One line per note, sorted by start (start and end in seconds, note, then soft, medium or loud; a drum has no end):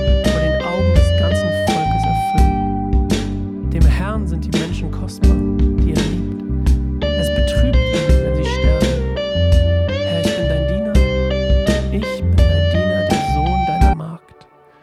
0.00 0.15 C2 medium
0.00 2.33 G3 medium
0.00 2.33 C4 medium
0.00 2.34 D#4 medium
0.00 2.34 G4 medium
0.00 0.22 D5 medium
0.08 kick medium
0.24 0.55 C2 medium
0.24 0.60 D#5 medium
0.24 snare loud
0.24 closed hi-hat medium
0.61 0.96 C5 medium
0.79 1.25 F2 medium
0.96 1.31 D5 medium
0.96 kick loud
0.96 closed hi-hat medium
1.31 1.63 G2 medium
1.31 1.64 D#5 medium
1.67 2.03 G5 medium
1.67 muted fingered electric bass stroke soft
1.67 snare loud
1.67 closed hi-hat medium
1.85 2.17 A1 medium
2.04 4.13 G5 medium
2.37 3.01 G1 medium
2.37 5.19 G3 medium
2.37 5.19 A#3 medium
2.37 5.19 D4 medium
2.37 5.20 G4 medium
2.37 kick loud
2.37 closed hi-hat medium
2.93 kick medium
3.09 3.40 G1 medium
3.09 snare loud
3.09 closed hi-hat medium
3.63 4.10 C2 medium
3.81 kick loud
3.81 closed hi-hat medium
4.15 4.47 D2 medium
4.51 muted fingered electric bass stroke soft
4.51 snare loud
4.51 closed hi-hat soft
4.70 5.02 G1 medium
5.22 5.86 G1 medium
5.22 8.04 G3 medium
5.22 8.04 A#3 medium
5.22 8.05 D4 medium
5.22 8.05 G4 medium
5.22 kick loud
5.22 closed hi-hat medium
5.59 kick medium
5.78 kick medium
5.95 6.26 G1 medium
5.95 snare loud
5.95 closed hi-hat medium
6.49 6.95 C2 medium
6.66 kick loud
6.66 closed hi-hat medium
7.02 7.33 D2 medium
7.02 7.70 D5 medium
7.38 kick medium
7.57 7.88 A#1 medium
7.57 kick medium
7.74 8.45 C5 medium
7.74 kick medium
7.94 snare medium
8.07 8.72 C2 medium
8.07 10.90 G3 medium
8.07 10.90 C4 medium
8.07 10.91 D#4 medium
8.07 10.91 G4 medium
8.07 kick loud
8.07 closed hi-hat medium
8.46 9.00 C5 medium
8.64 kick medium
8.80 9.12 C2 medium
8.80 snare loud
8.80 closed hi-hat medium
9.00 9.17 A#4 medium
9.17 9.88 D5 medium
9.35 9.81 F2 medium
9.52 kick medium
9.52 closed hi-hat medium
9.88 10.19 G2 medium
9.88 10.95 D5 medium
10.23 muted fingered electric bass stroke soft
10.23 snare loud
10.23 closed hi-hat medium
10.43 10.74 C2 medium
10.94 11.58 C2 medium
10.94 13.76 G3 medium
10.94 13.77 C4 medium
10.94 13.77 D#4 medium
10.94 13.77 G4 medium
10.94 11.31 C5 medium
10.94 kick loud
10.94 closed hi-hat medium
11.31 11.66 D5 medium
11.50 kick medium
11.67 11.98 C2 medium
11.67 11.76 D#5 medium
11.67 snare loud
11.67 closed hi-hat medium
12.03 12.13 C5 medium
12.22 12.68 F2 medium
12.38 12.75 D5 loud
12.38 kick loud
12.38 closed hi-hat medium
12.74 13.05 G2 medium
12.74 13.08 D#5 medium
13.10 13.46 G5 medium
13.10 muted fingered electric bass stroke soft
13.10 snare loud
13.10 closed hi-hat medium
13.28 13.60 C2 medium
13.47 13.94 G5 medium
13.79 13.94 G1 medium
13.79 13.94 G3 medium
13.79 13.94 A#3 medium
13.79 13.94 D4 medium
13.79 13.94 G4 medium
13.79 13.94 A#4 medium
13.79 13.94 D5 medium
13.79 13.94 G5 medium
13.79 kick loud
13.79 closed hi-hat medium